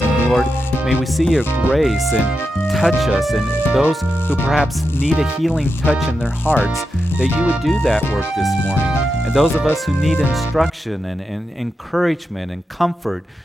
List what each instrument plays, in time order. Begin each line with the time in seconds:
0.00 fingered electric bass D2, sitar A#3, transistor combo organ A#3 D#4 A#4, short guiro
0.18 high conga, short guiro
0.34 fingered electric bass C2, sitar C4, high conga, long guiro
0.73 transistor combo organ C4 D#4 G4, high conga, short guiro
0.91 high conga, short guiro
1.08 fingered electric bass D#2, high conga, long guiro
1.27 low conga
1.46 fingered electric bass C2, transistor combo organ C4 D#4 A#4, short guiro
1.64 low conga, short guiro
1.82 fingered electric bass C2, accordion F5, high conga, long guiro
2.19 fingered electric bass C2, transistor combo organ C4 D#4 G4, high conga, short guiro
2.37 accordion D#5, short guiro
2.55 fingered electric bass G2, high conga, long guiro
2.74 high conga
2.92 fingered electric bass C2, transistor combo organ C4 D#4 G4, high conga, short guiro
3.10 accordion D5, short guiro
3.29 fingered electric bass A#1, high conga, long guiro
3.65 fingered electric bass A#1, transistor combo organ D4 F4 A#4, high conga, short guiro
3.84 accordion A#4, short guiro
4.01 fingered electric bass F2, high conga, long guiro
4.38 fingered electric bass A#1, transistor combo organ D4 F4 A#4, high conga, short guiro
4.57 high conga, short guiro
4.75 fingered electric bass D#2, high conga, long guiro
5.11 fingered electric bass D#2, transistor combo organ D#4 G4 A#4, high conga, short guiro
5.29 short guiro
5.48 fingered electric bass A#1, high conga, long guiro
5.66 high conga
5.84 fingered electric bass D#2, transistor combo organ D#4 G4 A#4, high conga, short guiro
6.02 high conga, short guiro
6.20 fingered electric bass A#1, high conga, long guiro
6.57 fingered electric bass A#1, transistor combo organ D4 F4 A#4, high conga, short guiro
6.75 short guiro
6.94 fingered electric bass F2, high conga, long guiro
7.11 transistor combo organ A#5, high conga
7.30 fingered electric bass A#1, transistor combo organ D4 F4 A#4 F5, high conga, short guiro
7.49 short guiro
7.67 fingered electric bass C2, accordion A#5, high conga, long guiro
8.02 fingered electric bass C2, transistor combo organ D#4 G4 C5, accordion A#5, high conga, short guiro
8.20 accordion G5, short guiro
8.39 fingered electric bass G2, high conga, long guiro
8.58 high conga
8.76 fingered electric bass C2, transistor combo organ D#4 G4 C5, high conga, short guiro
8.95 accordion F5, high conga, short guiro
9.14 fingered electric bass A#1, high conga, long guiro
9.50 fingered electric bass A#1, transistor combo organ D4 F4 A#4, accordion D5, high conga, short guiro
9.69 accordion C5, short guiro
9.87 fingered electric bass F2, high conga, long guiro
10.05 high conga
10.23 fingered electric bass A#1, transistor combo organ D4 F4 A#4, high conga, short guiro
10.42 short guiro
10.60 fingered electric bass D#2, accordion F5, high conga, long guiro